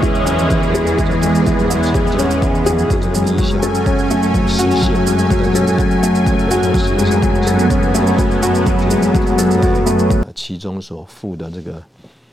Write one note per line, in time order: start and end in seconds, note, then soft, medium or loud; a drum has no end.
0.00 2.88 E2 medium
0.00 0.51 E3 medium
0.00 2.87 E3 medium
0.00 1.22 G#3 medium
0.00 2.87 G#3 medium
0.00 0.97 C#4 medium
0.00 0.26 E4 medium
0.00 2.87 G#4 medium
0.00 1.70 E5 medium
0.00 kick loud
0.00 shaker soft
0.15 shaker soft
0.26 0.49 C#4 medium
0.26 shaker medium
0.39 shaker soft
0.50 0.74 E3 medium
0.50 kick medium
0.50 shaker soft
0.63 shaker soft
0.75 0.97 G#4 medium
0.75 shaker medium
0.87 shaker soft
0.98 1.21 E3 medium
0.98 2.89 B3 medium
0.98 kick loud
0.98 shaker soft
1.11 shaker soft
1.22 1.36 G#3 medium
1.22 shaker medium
1.35 shaker soft
1.47 1.70 E3 medium
1.47 kick medium
1.47 shaker soft
1.59 shaker soft
1.70 1.93 E5 medium
1.70 shaker medium
1.83 shaker soft
1.94 2.18 G#4 medium
1.94 kick loud
1.94 shaker soft
2.07 shaker soft
2.18 2.41 C#4 medium
2.18 shaker medium
2.31 shaker soft
2.42 2.65 E3 medium
2.42 kick loud
2.42 shaker soft
2.55 shaker soft
2.66 2.89 G#4 medium
2.66 shaker medium
2.78 shaker soft
2.90 10.23 F#2 medium
2.90 10.23 F#3 medium
2.90 3.13 F#3 medium
2.90 6.70 C#4 medium
2.90 10.23 G#5 medium
2.90 kick medium
2.90 shaker soft
3.03 shaker soft
3.14 3.37 G#3 medium
3.14 shaker medium
3.27 shaker soft
3.38 3.62 F#3 medium
3.38 kick medium
3.38 shaker soft
3.51 shaker soft
3.63 3.86 A4 medium
3.63 shaker medium
3.75 shaker soft
3.86 4.10 C#4 medium
3.86 kick loud
3.86 shaker soft
3.99 shaker soft
4.11 4.34 A3 medium
4.11 shaker medium
4.23 shaker soft
4.34 4.58 F#3 medium
4.34 kick medium
4.34 shaker soft
4.47 shaker soft
4.59 4.82 F#4 loud
4.59 shaker medium
4.71 shaker soft
4.82 5.06 F#3 medium
4.82 kick medium
4.82 shaker soft
4.95 shaker soft
5.07 5.21 G#3 medium
5.07 shaker medium
5.19 shaker soft
5.30 5.54 F#3 medium
5.30 kick medium
5.30 shaker soft
5.44 shaker soft
5.55 5.78 A4 medium
5.55 shaker medium
5.67 shaker soft
5.78 6.02 F#4 medium
5.78 kick loud
5.78 shaker soft
5.91 shaker soft
6.03 6.26 A3 medium
6.03 shaker medium
6.15 shaker soft
6.26 6.49 F#3 medium
6.26 kick medium
6.26 shaker soft
6.39 shaker soft
6.51 6.74 F#4 medium
6.51 shaker medium
6.63 shaker soft
6.74 6.97 F#3 medium
6.74 10.23 B3 medium
6.74 kick medium
6.74 shaker soft
6.87 shaker soft
6.98 7.21 G#3 medium
6.98 shaker medium
7.11 shaker soft
7.22 7.46 F#3 medium
7.22 kick medium
7.22 shaker soft
7.35 shaker soft
7.47 7.70 A4 medium
7.47 shaker medium
7.59 shaker soft
7.70 7.94 C#4 medium
7.70 kick loud
7.70 shaker soft
7.83 shaker soft
7.95 8.18 A3 medium
7.95 shaker medium
8.07 shaker soft
8.18 8.42 F#3 medium
8.18 kick medium
8.18 shaker soft
8.31 shaker soft
8.42 8.65 F#4 loud
8.42 shaker medium
8.55 shaker soft
8.66 8.89 F#3 medium
8.66 kick loud
8.66 shaker soft
8.79 shaker soft
8.90 9.04 G#3 medium
8.90 shaker medium
9.02 shaker soft
9.15 9.38 F#3 medium
9.15 kick medium
9.15 shaker soft
9.27 shaker soft
9.38 9.61 A4 medium
9.38 shaker medium
9.51 shaker soft
9.63 9.86 F#4 medium
9.63 kick loud
9.63 shaker soft
9.75 shaker soft
9.86 10.09 A3 medium
9.86 shaker medium
9.99 shaker soft
10.10 10.23 F#3 medium
10.10 kick medium
10.10 shaker soft